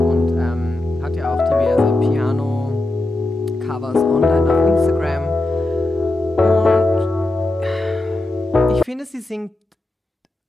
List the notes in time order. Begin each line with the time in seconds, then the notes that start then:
Already playing: E2 E3 B3 E4 F#4 G#4
1.24 F#5
1.39 E5
1.52 C#5
1.66 B4
1.78 G#2 B3 D#4 F#4 G#4
3.94 B3 D#4 F#4 G#4
4.22 E2 E3 E4 F#4 G#4 B4 E5
4.49 E4 F#4 G#4 B4 E5
6.38 F#2 E4 F#4 A4 C#5 E5
6.65 E4 F#4 A4 C#5 E5
8.54 B1 B2 D#4 F#4 A4 B4 D#5